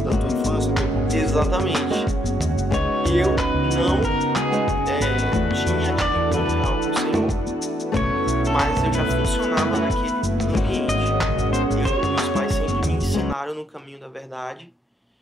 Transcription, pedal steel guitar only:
2.74 3.38 C#5 medium
3.38 4.04 B4 medium
4.05 4.37 A#4 medium
4.37 5.03 G#4 medium
5.02 6.01 B4 medium
6.02 6.34 D5 loud
6.34 6.94 B4 medium
7.97 8.42 C#5 loud
8.47 8.95 A4 medium
8.95 10.20 B4 medium
10.89 11.52 D#5 loud
11.53 11.62 C5 medium
11.85 12.79 C#5 medium

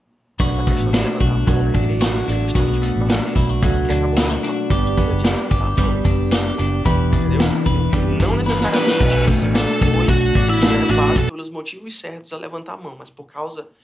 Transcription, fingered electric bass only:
0.40 0.74 B1 medium
0.80 1.03 A1 medium
1.21 1.44 B1 medium
1.47 1.70 B1 medium
1.75 2.21 A1 medium
2.28 2.51 A1 medium
2.55 2.90 B1 medium
2.96 3.19 A1 medium
3.36 3.63 B1 medium
3.63 3.86 C#2 medium
3.90 4.36 D2 medium
4.70 5.05 G1 medium
5.11 5.34 F#1 medium
5.51 5.74 G1 medium
5.78 6.01 G1 medium
6.05 6.51 F#1 medium
6.59 6.82 F#1 medium
6.86 7.20 E1 medium
7.26 7.49 E1 medium
7.66 7.89 E1 medium
7.93 8.16 F#1 medium
8.20 8.66 G1 medium
9.01 9.35 B1 medium
9.41 9.64 A1 medium
9.81 10.04 B1 medium
10.08 10.31 B1 medium
10.35 10.81 A1 medium
10.89 11.12 A1 medium
11.16 11.29 B1 medium

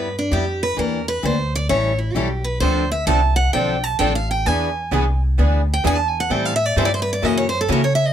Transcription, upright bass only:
0.00 0.30 G2 medium
0.31 0.76 F2 medium
0.78 1.22 E2 medium
1.23 1.68 D2 medium
1.70 2.14 A1 medium
2.15 2.60 B1 medium
2.60 3.06 D2 medium
3.07 3.52 C2 medium
3.53 3.98 B1 medium
4.00 4.45 A1 medium
4.46 4.91 E2 medium
4.91 5.36 C2 medium
5.39 5.83 D2 medium
5.84 6.29 E2 medium
6.30 6.75 A2 medium
6.76 7.21 G2 medium
7.22 7.67 F#2 medium
7.69 8.13 C#3 medium

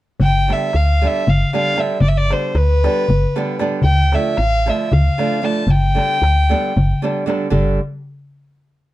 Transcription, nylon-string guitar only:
0.48 0.69 D3 medium
0.48 0.70 G3 soft
0.48 0.70 B3 soft
0.48 0.70 D4 medium
1.02 1.23 D3 medium
1.02 1.23 G3 soft
1.02 1.24 B3 soft
1.02 1.24 D4 medium
1.53 1.74 D3 medium
1.53 1.74 G3 medium
1.53 1.74 B3 medium
1.53 1.75 D4 medium
1.76 1.97 D3 medium
1.76 1.97 G3 medium
1.76 1.98 B3 soft
1.76 1.98 D4 medium
2.30 2.51 D3 medium
2.30 2.52 G3 soft
2.30 2.52 B3 medium
2.30 2.52 D4 medium
2.84 3.05 D3 medium
2.84 3.05 G3 medium
2.84 3.06 B3 medium
2.84 3.06 D4 medium
3.36 3.56 D3 medium
3.36 3.56 G3 medium
3.36 3.56 B3 medium
3.36 3.57 D4 medium
3.59 3.80 D3 medium
3.59 3.80 G3 medium
3.59 3.80 B3 medium
3.59 3.81 D4 medium
4.13 4.34 D3 medium
4.13 4.34 F3 medium
4.13 4.35 A3 medium
4.13 4.35 D4 medium
4.66 4.88 D3 medium
4.66 4.88 F3 soft
4.66 4.88 A3 soft
4.66 4.89 D4 medium
5.18 5.39 D3 medium
5.18 5.39 F3 medium
5.18 5.40 A3 medium
5.18 5.40 D4 medium
5.41 5.63 D3 medium
5.41 5.63 F3 soft
5.41 5.63 A3 medium
5.41 5.63 D4 medium
5.95 6.17 D3 medium
5.95 6.17 G3 soft
5.95 6.18 B3 medium
5.95 6.18 D4 medium
6.49 6.71 D3 medium
6.49 6.72 G3 soft
6.49 6.72 B3 medium
6.49 6.72 D4 medium
7.02 7.23 D3 medium
7.02 7.23 G3 medium
7.02 7.24 B3 medium
7.02 7.24 D4 medium
7.26 7.47 D3 medium
7.26 7.47 G3 medium
7.26 7.47 B3 medium
7.26 7.47 D4 medium
7.50 7.79 D3 medium
7.50 7.79 G3 medium
7.50 7.79 B3 medium
7.50 7.79 D4 medium

